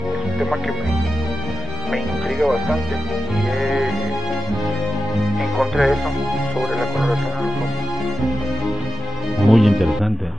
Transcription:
Already playing: F#2 C#3 A#3 F#4 A#4 C#5
0.01 F#3 A#3 C#4 F#4 A#4
0.23 F#2 A#3 F#4 A#4 C#5
0.44 C#4 F#4 A#4
0.63 F#3 A#3 C#4 A#4 C#5
0.85 D#2 D#3 G3 G4 G5
1.05 A#3 D#4 A#4 D#5
1.24 G3 A#3 G4 G5
1.44 D#2 A#3 A#4 D#5
1.67 G3 G4 D#5 G5
1.86 G3 A#3 G4 A#4 D#5
2.07 D#2 G3 A#3 G4 G5
2.28 A#3 D#4 A#4 D#5
2.47 G3 A#3 G4 G5
2.68 D#2 A#3 A#4 D#5
2.89 G3 G4 D#5 G5
3.07 G3 A#3 G4 A#4 D#5
3.29 G#1 G#2 F4 G#4 G#5
3.49 C#4 F4 F5
3.69 F3 C#4 F4 G#4 G#5
3.90 G#2 C#4 F4 G#4 F5
4.10 F4 G#4 C#5 G#5
4.30 F3 C#4 F4 F5
4.51 G#1 G#2 D#4 G#4 C5
4.71 C4 C5 D#5
4.91 G#3 C4 D#4 G#4 C5
5.12 G#2 C4 G#4 C5 D#5
5.32 D#4 G#4 C5
5.52 G#3 C4 D#4 C5 D#5
5.73 C#2 C#3 F4 G#4 G#5
5.93 G#3 C#4 F4 F5
6.14 G#3 F4 G#4 G#5
6.35 C#3 C#4 F4 G#4 F5
6.55 F4 G#4 G#5
6.75 G#3 C#4 F4 F5
6.96 C#3 C#4 F4 G#4 G#5
7.16 G#3 C#4 F4 F5
7.37 G#3 F4 G#4 G#5
7.58 C#3 C#4 F4 G#4 F5
7.76 F4 G#4 G#5
7.97 G#3 C#4 F4 F5
8.17 C2 C3 C4 G#4 C5
8.39 G#3 D#4 C5 D#5
8.59 G#3 C4 D#4 G#4 C5
8.80 C3 D#4 G#4 C5 D#5
8.99 C4 D#4 G#4 C5
9.19 G#3 D#4 C5 D#5
9.23 G#3 D#4
9.40 C3 C4 G#4 C5
9.61 C4 D#4 C5 D#5
9.82 G#3 C4 D#4 G#4 C5

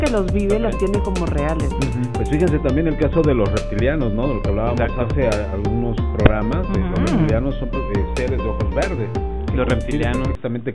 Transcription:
Already playing: D#1 D5
0.06 snare, closed hi-hat
0.17 closed hi-hat
0.28 D#1, kick, closed hi-hat
0.39 closed hi-hat
0.50 D5, closed hi-hat
0.72 A#1 C5, closed hi-hat
0.80 D#1, closed hi-hat
0.87 closed hi-hat
0.94 A#1 A#4, kick, closed hi-hat
1.05 closed hi-hat
1.15 A4, snare, closed hi-hat
1.27 A#1, kick, closed hi-hat
1.38 C5, closed hi-hat
1.49 closed hi-hat
1.60 A#1, kick, open hi-hat
1.70 A#4, closed hi-hat
1.82 A4, snare, closed hi-hat
1.92 A#2, closed hi-hat
2.04 closed hi-hat
2.14 A#1 G4, kick, closed hi-hat
2.26 closed hi-hat
2.33 D2, closed hi-hat
2.40 closed hi-hat
2.47 A#1 F4, kick, closed hi-hat
2.69 D1 D5, kick
2.91 A4
3.02 D1, kick
3.13 C5
3.24 D1, kick
3.46 D1 D5, kick
3.57 snare
3.79 D1, kick
4.01 D5
4.23 C5
4.44 D1 D5, kick
4.66 F2 A4
4.77 D1, kick
4.88 C5
4.99 A2
5.10 D1, kick
5.22 A#4
5.32 D2 A4, snare
5.65 D1 G4, kick
5.98 D2 F4, kick
6.20 D#1 D#5, kick
6.41 A#4
6.53 D#1, kick
6.63 C5
6.74 D#1, kick
6.96 D#1 D5, kick
7.07 snare
7.29 D#1, kick
7.51 D5
7.73 A#1 C5
7.84 D#1
7.95 A#1 A#4, kick
8.16 A4, snare
8.28 A#1, kick
8.38 C5
8.60 A#1, kick
8.72 A#4
8.82 A4, snare
8.93 A#2
9.15 A#1 G4, kick
9.37 D2
9.48 A#1 F4, kick
9.69 D1 D5, kick, closed hi-hat
9.81 closed hi-hat
9.91 A4, closed hi-hat
10.03 D1, kick, closed hi-hat
10.13 C5, closed hi-hat
10.25 D1, kick

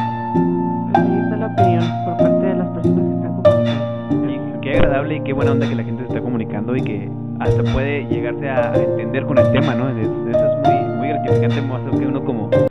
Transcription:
Already playing: A#2 A5
0.34 F3 C4 F4
0.94 F3 C4 F4 G5
1.58 A#2 F5
2.19 F3 C4 F4 D#5
2.84 F3 C4 F4
3.45 A#2 D5
4.10 D3 D4 G4
4.74 D3 D4 G4 C5
5.41 A#2 A#4
6.09 D3 D4 G4
6.77 D3 D4 G4
7.45 A#2 A#4
8.11 D3 D4 F4
8.57 D5
8.74 D3 D4 F4 C5
9.37 A#2 D5
10.02 D3 D4 F4
10.33 D#5
10.64 D3 D4 F4 F5
11.28 A#2 A#4
11.92 D3 D4 G4
12.52 D3 D4 G4 C5

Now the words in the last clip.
Pues ahí está la opinión por parte de las personas que están comunicándose. Y qué agradable y qué buena onda que la gente se está comunicando y que hasta puede llegarse a, a entender con el tema, ¿no? Es- eso es muy muy gratificante más que uno como